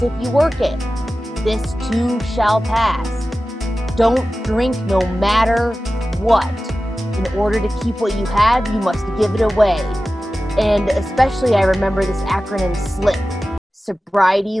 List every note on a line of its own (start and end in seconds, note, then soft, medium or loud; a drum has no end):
0.00 0.18 A1 medium
0.00 1.36 A3 medium
0.00 8.93 A3 medium
0.00 0.46 C4 loud
0.00 10.74 E4 medium
0.00 1.48 G4 medium
0.24 0.41 A2 loud
0.24 shaker medium
0.34 13.58 B4 medium
0.40 1.03 A1 medium
0.40 0.58 B3 medium
0.40 shaker soft
0.52 0.86 C4 medium
0.52 finger snap medium
0.52 kick loud
0.52 shaker soft
0.80 1.52 B3 medium
0.80 shaker medium
0.96 shaker soft
1.08 kick medium
1.08 shaker soft
1.24 shaker soft
1.36 1.87 A1 medium
1.36 2.08 A3 medium
1.36 shaker medium
1.52 1.86 B3 medium
1.52 shaker soft
1.64 kick medium
1.64 shaker soft
1.80 1.98 C4 medium
1.92 2.04 E2 medium
1.92 2.64 B3 medium
1.92 finger snap medium
1.92 shaker medium
2.08 2.20 A3 medium
2.08 shaker soft
2.20 2.42 A1 loud
2.20 3.60 A3 medium
2.20 kick loud
2.20 shaker soft
2.48 2.66 A2 loud
2.48 shaker medium
2.64 3.27 A1 medium
2.64 2.83 B3 medium
2.64 shaker soft
2.76 3.11 C4 medium
2.76 finger snap medium
2.76 kick loud
2.76 shaker soft
3.05 3.76 B3 loud
3.05 shaker medium
3.21 shaker soft
3.32 kick loud
3.32 shaker soft
3.49 shaker soft
3.60 4.11 A1 medium
3.60 4.32 A3 medium
3.60 shaker medium
3.77 4.10 B3 medium
3.77 shaker soft
3.88 kick medium
3.88 shaker soft
4.04 4.23 C4 loud
4.16 4.28 E2 medium
4.16 4.88 B3 medium
4.16 finger snap medium
4.16 shaker medium
4.32 4.44 A3 medium
4.32 shaker soft
4.45 4.66 A1 medium
4.45 5.85 A3 medium
4.45 kick loud
4.45 shaker soft
4.73 4.90 A2 loud
4.73 shaker medium
4.88 5.52 A1 medium
4.88 5.07 B3 medium
4.88 shaker soft
5.01 5.35 C4 medium
5.01 finger snap medium
5.01 kick loud
5.01 shaker soft
5.29 6.00 B3 loud
5.29 shaker medium
5.45 shaker soft
5.57 kick loud
5.57 shaker soft
5.74 shaker soft
5.85 6.36 A1 loud
5.85 6.56 A3 medium
5.85 shaker medium
6.01 6.35 B3 medium
6.01 shaker soft
6.13 kick loud
6.13 shaker soft
6.29 6.47 C4 loud
6.41 6.53 E2 medium
6.41 7.13 B3 medium
6.41 finger snap medium
6.41 shaker medium
6.57 6.69 A3 medium
6.57 shaker soft
6.69 6.91 A1 loud
6.69 8.09 A3 medium
6.69 kick loud
6.69 shaker soft
6.97 7.15 A2 loud
6.97 shaker medium
7.13 7.76 A1 medium
7.13 7.31 B3 medium
7.13 shaker soft
7.25 7.59 C4 medium
7.25 finger snap medium
7.25 kick loud
7.25 shaker soft
7.53 8.71 B3 loud
7.53 shaker medium
7.70 shaker soft
7.81 kick loud
7.81 shaker soft
7.97 shaker soft
8.09 8.74 E1 medium
8.09 11.42 A3 medium
8.09 shaker medium
8.25 8.53 E4 medium
8.25 shaker soft
8.37 10.57 A4 medium
8.37 kick loud
8.37 shaker soft
8.53 11.14 E4 loud
8.65 8.81 C4 medium
8.65 finger snap medium
8.65 shaker medium
8.81 9.55 C4 medium
8.81 shaker soft
8.93 9.15 G1 medium
8.93 10.32 F#3 medium
8.93 9.52 G4 loud
8.93 kick loud
8.93 shaker soft
9.18 9.39 G2 loud
9.18 13.58 D4 medium
9.18 13.58 A4 medium
9.22 djembe slap soft
9.22 shaker medium
9.37 10.00 G1 medium
9.37 9.76 G3 medium
9.37 djembe slap soft
9.37 djembe tone medium
9.37 shaker soft
9.49 10.77 B3 medium
9.49 10.08 F#4 loud
9.49 finger snap medium
9.49 kick loud
9.49 shaker soft
9.77 10.48 G3 loud
9.77 shaker medium
9.94 shaker soft
10.06 11.21 E4 loud
10.06 kick loud
10.06 shaker soft
10.22 djembe slap soft
10.22 shaker soft
10.33 10.85 G1 medium
10.33 11.04 F#3 medium
10.33 djembe bass medium
10.33 shaker medium
10.49 10.88 G3 medium
10.49 shaker soft
10.62 kick loud
10.62 shaker soft
10.77 11.74 B3 loud
10.90 11.01 D2 medium
10.90 11.60 G3 medium
10.90 finger snap medium
10.90 djembe slap soft
10.90 djembe tone medium
10.90 shaker medium
11.06 11.17 F#3 medium
11.06 shaker soft
11.18 11.39 G1 loud
11.18 12.57 F#3 medium
11.18 11.77 F#4 loud
11.18 kick loud
11.18 shaker soft
11.45 11.63 G2 loud
11.45 djembe slap soft
11.45 shaker medium
11.61 12.25 G1 medium
11.61 12.01 G3 medium
11.61 djembe slap soft
11.61 djembe tone medium
11.61 shaker soft
11.74 13.02 B3 medium
11.74 13.15 G4 medium
11.74 finger snap medium
11.74 kick loud
11.74 shaker soft
12.02 12.73 G3 loud
12.02 shaker medium
12.18 shaker soft
12.30 kick loud
12.30 shaker soft
12.46 shaker soft
12.58 13.09 G1 loud
12.58 13.29 F#3 medium
12.58 shaker medium
12.74 13.13 G3 medium
12.74 shaker soft
12.86 kick medium
12.86 shaker soft
13.02 13.58 B3 loud
13.02 djembe bass medium
13.14 13.26 D2 medium
13.14 13.41 G3 medium
13.14 finger snap medium
13.14 djembe tone medium
13.14 shaker medium
13.29 13.47 F#3 medium
13.29 djembe bass medium
13.29 shaker soft
13.42 13.58 D2 medium
13.42 13.58 D3 medium
13.42 13.58 G3 medium
13.42 13.58 E4 loud
13.42 kick loud
13.42 shaker soft
13.47 13.58 A3 medium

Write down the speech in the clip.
if you work it. This too shall pass. Don't drink no matter what. In order to keep what you have, you must give it away. And especially, I remember this acronym SLIP sobriety